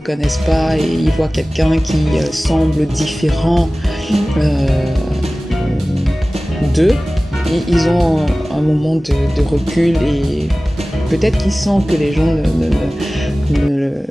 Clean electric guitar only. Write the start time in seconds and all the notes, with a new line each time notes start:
0.13 muted clean electric guitar stroke
0.23 E4 B4 D#5
0.67 muted clean electric guitar stroke
0.80 muted clean electric guitar stroke
0.95 muted clean electric guitar stroke
1.06 E4 B4 E5
1.22 muted clean electric guitar stroke
1.34 muted clean electric guitar stroke
1.61 E4 B4 D#5
1.78 muted clean electric guitar stroke
1.90 muted clean electric guitar stroke
2.06 E4 B4 D#5
2.18 muted clean electric guitar stroke
2.32 muted clean electric guitar stroke
2.45 D#4 A#4 D5
2.56 E4 B4 D#5
2.89 muted clean electric guitar stroke
3.00 muted clean electric guitar stroke
3.16 muted clean electric guitar stroke
3.28 E4 B4 E5
3.45 muted clean electric guitar stroke
3.58 muted clean electric guitar stroke
3.85 E4 B4 D#5
4.00 muted clean electric guitar stroke
4.13 muted clean electric guitar stroke
4.28 E4 B4 D#5
4.40 muted clean electric guitar stroke
4.56 muted clean electric guitar stroke
4.67 F#4 C#5 D#5
5.11 muted clean electric guitar stroke
5.22 muted clean electric guitar stroke
5.39 muted clean electric guitar stroke
5.50 F#4 C#5 F5
5.67 muted clean electric guitar stroke
5.79 muted clean electric guitar stroke
6.06 F#4 C#5 D#5
6.23 muted clean electric guitar stroke
6.36 muted clean electric guitar stroke
6.52 F#4 C#5 D#5
6.64 muted clean electric guitar stroke
6.79 muted clean electric guitar stroke
6.90 F4 C5 D#5
7.01 F#4 C#5
7.34 muted clean electric guitar stroke
7.46 muted clean electric guitar stroke
7.61 muted clean electric guitar stroke
7.72 F#4 C#5 F5
7.88 muted clean electric guitar stroke
8.01 muted clean electric guitar stroke
8.28 F#4 C#5 D#5
8.44 muted clean electric guitar stroke
9.11 E4 B4 D#5
9.55 muted clean electric guitar stroke
9.67 muted clean electric guitar stroke
9.82 muted clean electric guitar stroke
9.94 E4 B4 E5
10.10 muted clean electric guitar stroke
10.22 muted clean electric guitar stroke
10.49 E4 B4 D#5
10.64 muted clean electric guitar stroke
10.76 muted clean electric guitar stroke
10.93 E4 B4 D#5
11.05 muted clean electric guitar stroke
11.21 muted clean electric guitar stroke
11.32 E4 B4 D#5
11.77 muted clean electric guitar stroke
11.89 muted clean electric guitar stroke
12.04 muted clean electric guitar stroke
12.16 E4 B4 E5
12.33 muted clean electric guitar stroke
12.45 muted clean electric guitar stroke
12.73 E4 B4 D#5
12.88 muted clean electric guitar stroke
13.00 muted clean electric guitar stroke
13.15 E4 B4 D#5
13.27 muted clean electric guitar stroke
13.43 muted clean electric guitar stroke
13.54 F#4 C#5 D#5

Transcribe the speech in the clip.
connaissent pas, et ils voient quelqu'un qui euh, semble différent Mhm. euh, d'eux, ils, ils ont un, un moment de, de recul et peut-être qu'ils sentent que les gens ne, ne, ne, ne,